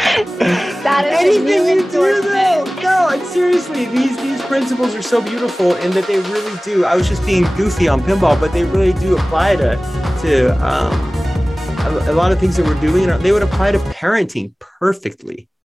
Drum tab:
CC |--------------------------------|--------------------------------|--------------------------------|--------------------------------|
HH |x-x-o-x-x-x-o-x-x-x-o-x-x---o-x-|x-x-o-x-x-x-o-x-x-x-o-x-o-x-o-x-|x-x-o-x-x-x-o-x-x-x-o-x-x---o-x-|x-x-o---x-x-o-x-x-x-o-x---------|
CP |--------------------------------|--------------------------------|--------------------------------|--------------------------------|
SD |o-------o-------o-------o-------|o-------o-------o-------o-------|o---o---o---o---o---o---o---o---|o-o-o-o-o-o-o-o-o-o-o-o---------|
BD |--------------------------------|--------------------------------|--------------------------------|--------------------------------|

CC |x-------------------------------|--------------------------------|--------------------------------|--------------------------------|
HH |x-x-o-x-x-x-o-x-x-x-o-x-x-x-oxx-|x-x-o-x-x-x-o-x-x-x-o-x-o-x-oxx-|x-x-o-x-x-x-o-x-x-x-o-x-x-x-oxx-|x-x-o-x-x-x-o-x-x-x-o-x-o-x-oxx-|
CP |--------x---------------x-------|--------x---x-----------x-------|--------x---------------x-------|--------x---x-----------x-------|
SD |--------------------------------|--------------------------------|--------------------------------|--------------------------------|
BD |o-------o-------o-------o-------|o---o---o-------o-------o-------|o-------o-------o-------o-------|o---o---o-------o-------o-------|